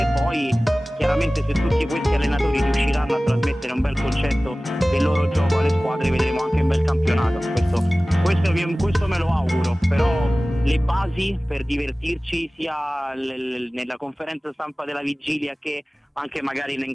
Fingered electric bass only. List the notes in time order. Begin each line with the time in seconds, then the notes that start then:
Already playing: A#1
0.52 A#2
1.01 G#1
1.55 A#1
2.05 A#1
2.59 A#1
3.28 A#2
3.78 G#1
4.31 A#1
4.81 F2
5.35 F2
6.03 F1
6.53 D#2
7.07 F2
7.57 F2
8.10 F2
8.79 F1
9.29 F2
9.82 F2
9.99 A#1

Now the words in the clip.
E poi chiaramente se tutti questi allenatori riusciranno a trasmettere un bel concetto del loro gioco alle squadre vedremo anche un bel campionato. Questo, questo, questo me lo auguro però le basi per divertirci sia l- nella conferenza stampa della vigilia che anche magari in